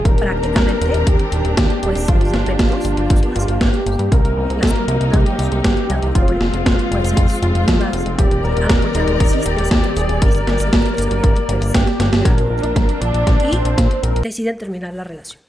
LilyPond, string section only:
\new Staff \with { instrumentName = "String section" } { \time 4/4 \key c \minor \tempo 4 = 118 << { <ees c' d' bes'>1 | bes1 | <bes ees'>1 | <aes f'>1 |
<ees bes' d''>1 | bes1 | <bes d'>1 | } \\ { g'1~ | g'1 | c'1~ | c'1 |
g'1~ | g'1 | c'1 | } >> }